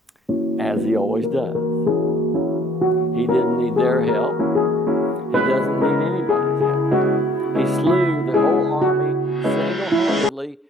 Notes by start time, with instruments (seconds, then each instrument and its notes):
0.29 analog synth pad E3 A#3 F#4, grand piano F#3 A#3 C#4 E4, steel pan C#5
0.76 grand piano F#3 A#3 C#4 E4, steel pan B4
1.24 steel pan A#4
1.55 steel pan A#4
1.86 grand piano F#3 A#3 C#4 E4, steel pan G#4
2.34 grand piano F#3 A#3 C#4 E4
2.81 steel pan F#4
3.28 grand piano F#3 A#3 C#4 E4, steel pan A#4
3.76 steel pan G#4
4.08 steel pan A#4
4.39 grand piano F#3 A#3 C#4 E4
4.55 steel pan G#4
4.87 grand piano F#3 A#3 C#4 E4
5.34 analog synth pad C#3 B3 E4, grand piano G#3 B3 C#4 E4, steel pan B4
5.81 grand piano G#3 B3 C#4 E4, steel pan A#4
6.29 steel pan G#4
6.61 steel pan G#4
6.91 grand piano G#3 B3 C#4 E4, steel pan F#4
7.55 grand piano G#3 B3 C#4 E4
7.87 steel pan E4
8.34 grand piano G#3 B3 C#4 E4, steel pan G#4
8.82 steel pan F#4
9.13 reverse cymbal
9.44 grand piano G#3 B3 C#4 E4
9.92 steel pan E4
10.07 grand piano G#3 B3 C#4 E4
10.24 steel pan G#4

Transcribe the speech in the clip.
as he always does. He didn't need their help, he doesn't need anybody's help. He slew the whole army single handedly.